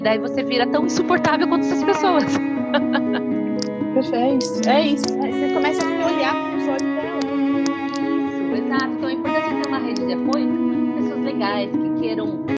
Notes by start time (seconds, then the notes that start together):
Already playing: A3 C#4 A4 C#5
0.09 G#4
0.34 C#4
0.58 B3 A4
0.83 D#4
1.08 D#5
1.33 C#4 D#4
1.58 G#4
1.82 D#4
2.07 C#4 B4
2.32 D#4
2.56 B3 D#5
2.81 D#4
3.07 G#4
3.31 G#3 D#4
3.56 B4
3.81 D#4
4.05 E4
4.30 B4
4.55 A3 B4
4.80 C#4
5.05 F#4
5.29 C#4 F#4
5.55 A4
5.79 C#4 E4
6.03 D#4 E4
6.29 C#4
6.53 C#4 F#4
6.78 C#4
7.03 A4
7.28 C#4
7.53 E4
7.77 C#4
8.02 G#4
8.27 C#4
8.52 B3 A4
8.77 D#4
9.02 E4
9.26 D#4
9.51 C#4 G#4
9.69 C#4
9.75 B3 D#4
10.00 B4
10.25 D#4
10.50 E4
10.75 D#4
11.00 G#4
11.25 D#4
11.49 B4
11.74 D#4
11.99 E4
12.24 D#4
12.48 C#4 G#4